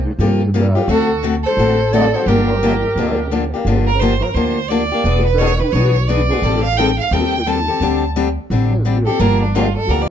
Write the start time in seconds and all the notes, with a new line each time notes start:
0.19 G2 C3 F3 A#3 F4 G4
0.54 C3 F3 A#3 F4 G4
0.75 A#3 F4 G4
0.88 D2 D3 A3 C4 F#4 A4
1.23 D3 A3 C4 F#4 A4
1.44 A4 C5
1.57 A1 D3 A3 C4 F#4 A4
1.92 D3 A3 C4 F#4 A4 D5
2.14 C4 F#4 A4 C5
2.26 G1 D3 F3 A#3 D4 G4 A#4
2.63 D3 F3 A#3 D4 G4
2.96 D2 D3 F3 A#3 D4 G4
3.31 D3 F3 A#3 D4 G4
3.54 A#3 D4 G4
3.65 G1 D3 F3 A#3 D4 G4
3.87 A#4
4.00 D3 F3 A#3 D4 G4 C5
4.22 A#4
4.34 D2 D3 F3 A#3 D4 G4 C5
4.69 D3 F3 A#3 D4 G4 D5
4.92 A#3 D4 G4
5.04 E1 E3 B3 D4 G#4
5.26 B4
5.38 E3 B3 D4 G#4 C#5
5.60 B4
5.73 B1 E3 B3 D4 G#4 C#5
6.08 E3 B3 D4 G#4 D5
6.30 B3 D4 G#4
6.42 A1 D#3 G3 C4 G4 A4
6.63 F5
6.77 D#3 G3 C4 G4 A4 G5
6.99 F5
7.11 D#2 D#3 G3 C4 G4 A4 G5
7.46 D#3 G3 C4 G4 A4 A5
7.68 C4 G4 A4
7.80 D2 D3 G3 C4 D4 G4
8.16 D3 G3 C4 D4 G4
8.50 A1 D3 G3 C4 D4 G4
8.85 D3 G3 C4 D4 G4
9.06 C4 D4 G4 A4
9.19 G1 D3 F3 A#3 D4 G4 A#4
9.43 D4
9.55 D3 F3 A#3 D4 F4 G4
9.76 A4
9.88 D2 D3 F3 A#3 D4 G4 A#4
10.02 D5